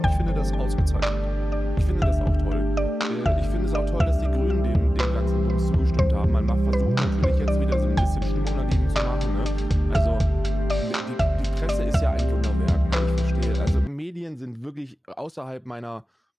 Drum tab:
HH |----------------|----------------|----------------|----------------|
CP |--------x-------|--------x-------|--------x-------|--------x-------|
BD |o-----o-------o-|o-o-------o-----|o-----o-------o-|o-o-------o-----|

HH |x-x-x-x-x-x-xxx-|x-x-x-o-x-x-xxx-|x-x-x-x-x-x-xxx-|
CP |--------x-------|--------x-------|--------x-------|
BD |o-----o-------o-|o-o-------o-----|o-----o-------o-|